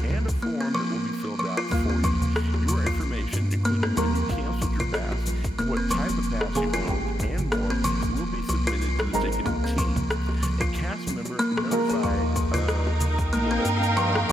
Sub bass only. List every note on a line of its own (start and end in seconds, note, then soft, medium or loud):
0.00 0.38 C#2 loud
1.71 3.02 D#2 loud
3.01 3.27 A#1 medium
3.33 3.93 G2 loud
3.97 4.24 D#2 medium
4.29 5.54 A#1 loud
5.59 6.03 F1 loud
6.09 6.83 F1 loud
6.87 8.18 G#1 loud
8.17 8.43 D#1 medium
8.49 9.09 C2 loud
9.14 9.40 G#1 medium
9.46 10.70 C#2 medium
10.75 10.89 C#2 medium
12.04 13.34 D#2 loud
13.33 13.59 A#1 medium
13.65 14.25 G2 loud